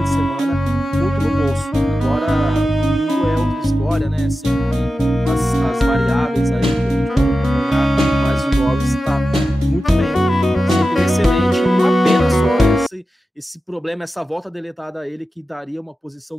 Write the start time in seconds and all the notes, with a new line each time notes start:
Already playing: C#4
0.00 F#1 E4
0.11 C#4, closed hi-hat
0.39 C#4, closed hi-hat
0.52 F#1
0.66 B3, closed hi-hat
0.93 F#1 C#4, closed hi-hat
1.20 C#4 D#4, closed hi-hat
1.33 F#1
1.47 C#4, closed hi-hat
1.72 G#1 A#3 C#4 D#4, closed hi-hat
1.87 G#1
2.00 B3, closed hi-hat
2.28 G#1 B3 C#4, closed hi-hat
2.54 D#4, closed hi-hat
2.69 G#1
2.83 C#4, closed hi-hat
3.09 C#4 E4, closed hi-hat
3.23 G#1
3.37 B3, closed hi-hat
3.64 G#1 C#4, closed hi-hat
3.91 D#4, closed hi-hat
4.05 G#1
4.18 C#4, closed hi-hat
4.44 B1 A#3 C#4, closed hi-hat
4.59 B1
4.72 B3 D#4, closed hi-hat
4.99 B1 C#4 D#4, closed hi-hat
5.26 D#4 F#4, closed hi-hat
5.40 B1
5.53 C#4, closed hi-hat
5.80 C#4 A#4, kick, closed hi-hat
5.95 B1
6.08 B3, closed hi-hat
6.35 B1 C#4, closed hi-hat
6.62 D#4, snare, closed hi-hat
6.77 B1
6.90 C#4, closed hi-hat
7.10 B3
7.16 C#2 A#3 C#4, kick, closed hi-hat
7.30 C#2
7.44 B3, closed hi-hat
7.71 C#2 C#4 D#4, closed hi-hat
7.97 D#4, snare, closed hi-hat
8.12 C#2
8.25 C#4, closed hi-hat
8.51 C#4, kick, closed hi-hat
8.67 C#2
8.80 B3, closed hi-hat
9.06 C#2 C#4, closed hi-hat
9.33 D#4, snare, closed hi-hat
9.49 C#2
9.61 C#4, closed hi-hat
9.85 B3 D4 E4, kick, closed hi-hat
9.89 F#2 D#4
10.02 C#4
10.15 F#2 F#4, closed hi-hat
10.29 E4
10.43 D#4 F#4, closed hi-hat
10.56 F#2 C#4
10.69 E4 F#4, snare, closed hi-hat
10.83 E4
10.96 F#2 C#4 F#4, snare, closed hi-hat
11.10 D#4
11.24 B3 E4, kick, closed hi-hat
11.39 F#2
11.52 C#4 F#4, closed hi-hat
11.66 F#3 E4
11.78 F#4, closed hi-hat
12.06 E4, snare, closed hi-hat
12.19 D#2 C#4
12.33 F#3 F#4, closed hi-hat
12.46 A#3
12.59 G#2 C#4 E4, kick, closed hi-hat